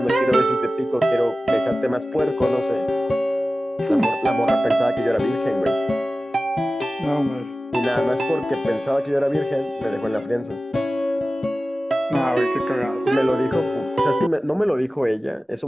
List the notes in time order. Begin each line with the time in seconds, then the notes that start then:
Already playing: A2 C#4
0.09 G4 C5
0.32 A3 G4 A4
1.01 E3 G4 E5
1.48 C#4 E5
1.72 A3
2.19 G4
2.40 A2 C#4 G4 C#5
2.88 G4
3.10 A3 C#5
3.79 E3 G4
4.03 A5
4.25 C#4 G5
4.48 A3 E5
4.70 E5
4.97 G4
5.18 A2 C#4 G4 C#5
5.66 G4 E5
5.89 A3 C#5
6.34 G5
6.57 E3 E4
6.80 G4 A5
7.03 C#4
7.26 A3
7.73 E4 A5
7.84 G4
7.95 A2 C#4 G4 C#5
8.20 A5
8.43 E4
8.53 G4
8.65 A3 C#5
9.34 E3 G4
9.81 C#4
10.04 A3
10.50 G4
10.73 A2 C#4 E4 C#5
11.21 E4
11.43 A3 C#5
11.91 E5
12.13 E3 E4 B4
12.37 F#4
12.60 C#4
12.82 A3
13.07 A4
13.29 E4
13.51 A2 C#4 G4
13.97 G4 B4
14.20 A3 G4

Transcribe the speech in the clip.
No quiero besos de pico, quiero besarte más puerco, no sé. La, mor- la morra pensaba que yo era virgen, güey. No, güey. Y nada más porque pensaba que yo era virgen, me dejó en la friendzone. No, güey, qué cagado. Y me lo dijo, o sea, es que me- no me lo dijo ella, eso